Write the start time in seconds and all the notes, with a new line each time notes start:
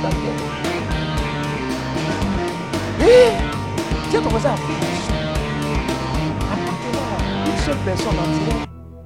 Already playing: D#3 G3 A#3 D4 A#4
0.11 D2 D3, kick, ride, tambourine
0.38 ride, tambourine
0.64 F2 F3, snare, ride, tambourine
0.77 G1 G2
0.91 D#2 D#3, kick, ride
1.17 D2 D3, kick, ride, tambourine
1.43 ride, tambourine
1.56 C2 C3
1.69 snare, tambourine
1.94 D#2 D#3, snare, tambourine
2.08 G1 G2, snare
2.21 G1 G2, kick, ride
2.34 F2 F3, kick
2.47 muted distorted electric guitar stroke, muted picked electric bass stroke, ride, tambourine
2.73 G1 G2, snare, ride, tambourine
2.99 G1 G2, kick, ride
3.25 ride, tambourine
3.39 D2 D3, kick
3.51 G1 G2, ride, tambourine
3.78 snare, ride, tambourine
3.91 D#2 D#3, kick
4.04 ride, tambourine
4.30 D2 D3, kick, ride
4.57 ride
4.70 snare
4.82 F2 F3, snare, ride, tambourine
4.95 G1 G2
5.09 D#2 D#3, kick, ride
5.35 D2 D3, kick, ride, tambourine
5.62 ride, tambourine
5.75 C2 C3, kick
5.88 snare, ride, tambourine
6.14 D#2 D#3, kick, ride, tambourine
6.28 G1 G2
6.41 G1 G2, kick, ride
6.54 F2 F3
6.66 muted picked electric bass stroke, muted distorted electric guitar stroke, ride, tambourine
6.80 snare
6.93 G1 G2, snare, ride, tambourine
7.19 G1 G2, kick, ride
7.46 ride, tambourine
7.58 D2 D3, kick
7.70 G1 G2, ride, tambourine
7.98 snare, ride, tambourine
8.10 D#2 D#3, kick
8.24 ride, tambourine
8.38 snare
8.50 D2 D3, kick, ride, tambourine